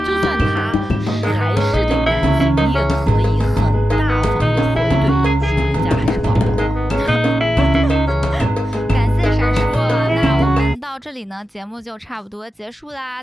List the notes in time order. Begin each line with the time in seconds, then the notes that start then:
Already playing: D#2 G4
0.06 G3 G4 G5, high conga, high timbale
0.23 A#3 A#4 A#5, high bongo, high conga, low timbale
0.39 G2 D#3 D#4 D#5, high bongo, high conga, low conga, high timbale, claves
0.56 high bongo, high conga
0.73 G2 G3 G4 G5, high bongo, high conga, high timbale
0.90 G#2, low bongo, high conga, claves
1.07 D#4 D#5 D#6, low bongo, high conga, low timbale
1.23 D#3 G#3 D#4 D#5, cowbell, high conga, low agogo
1.40 B3, high conga
1.57 G#3 C#4 G#4 B4, cowbell, high conga, low timbale, low agogo
1.73 A#1 D#4, cowbell, high conga
1.90 C#3 C#4 C#5, cowbell, high conga, low agogo
2.06 E3 E4 G#4, high conga
2.23 C#2 C#3 C#4 C#5, cowbell, high conga, low timbale, low agogo
2.40 C#3 C#4 E4 C#5, high conga, low agogo
2.57 D#4, cowbell, high conga, low agogo
2.74 E3 C#4 E4 G#4, high conga
2.90 cowbell, high conga, low timbale, low agogo
3.06 G#1 G#3 G#4 B4, cowbell, high conga, low conga, low agogo
3.24 cowbell, high conga
3.40 G#3 G#4 B4, cowbell, high conga
3.56 G#1, cowbell, high conga, low timbale, low agogo
3.73 G#3 G#4 B4, high conga
3.90 D#3 G#3 D#4 D#5, cowbell, high conga, low agogo
4.06 B3, high conga
4.23 G#3 G#4 B4, cowbell, high conga, low timbale, low agogo
4.40 A#1 D#4, cowbell, high conga
4.57 C#3 C#4 C#5, cowbell, high conga, low agogo
4.74 E3 E4 G#4, high conga
4.90 C#2 C#3 C#4 C#5, cowbell, high conga, low timbale, low agogo
5.07 C#3 C#4 F#4 C#5, high conga, low agogo
5.24 G#4, cowbell, high conga, low agogo
5.40 E3 E4 G#4, high conga
5.57 cowbell, high conga, low timbale, low agogo
5.74 G#1 G#3 G#4 B4, cowbell, low agogo
5.79 high conga
5.91 cowbell, high bongo, low conga
6.02 low conga
6.08 G#3 G#4 B4, cowbell, high bongo
6.23 G#1, cowbell, low conga, low timbale, low agogo
6.35 low conga
6.41 G#3 G#4 B4, low bongo
6.46 low conga
6.58 D#3 G#3 D#4 D#5, cowbell, low agogo
6.74 B3, high conga
6.90 G#3 C#4 G#4 B4, cowbell, high conga, low timbale, low agogo, claves
7.07 A#1 D#4, cowbell, high conga
7.24 C#3 C#4 C#5, cowbell, high conga, low agogo
7.40 E3 E4 G#4, high conga
7.57 C#2 C#3 C#4 C#5, cowbell, high conga, low timbale, low agogo, claves
7.74 C#3 C#4 E4 C#5, high conga, low agogo
7.90 D#4, cowbell, high conga, low agogo, claves
8.07 E3 C#4 E4 G#4, high conga
8.23 cowbell, high conga, low timbale, low agogo
8.39 G#1 G#3 G#4 B4, cowbell, high conga, low conga, low agogo, claves
8.56 cowbell, high conga
8.73 G#3 G#4 B4, cowbell, high conga
8.89 G#1, cowbell, high conga, low timbale, low agogo, claves
9.06 G#3 G#4 B4, high conga
9.23 D#3 G#3 D#4 D#5, cowbell, high conga, low agogo
9.39 B3, high conga
9.56 G#3 G#4 B4, cowbell, high conga, low timbale, low agogo, claves
9.73 A#1 D#4, cowbell, high conga
9.90 C#3 C#4 C#5, cowbell, high conga, low agogo
10.06 E3 E4 G#4, high conga
10.23 C#2 C#3 C#4 C#5, cowbell, high conga, low timbale, low agogo, claves
10.39 C#3 C#4 F#4 C#5, high conga, low agogo
10.56 G#4, cowbell, high conga, low agogo, claves
10.73 high conga